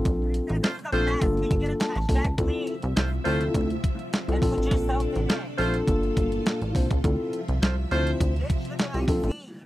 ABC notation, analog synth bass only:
X:1
M:4/4
L:1/16
Q:1/4=103
K:Dm
V:1 name="Analog synth bass" clef=bass
B,,,3 A,,, z2 B,,,2 G,,,2 G,,,2 z A,,, C,, ^C,, | D,, z2 C,, C,,2 D,,2 D,,2 z3 C,, B,,, A,,, | B,,,3 A,,, z2 B,,,2 G,,,2 G,,,2 z A,,, C,, ^C,, | D,, z2 C,, C,,2 D,,2 D,,2 z3 C,, B,,, A,,, |]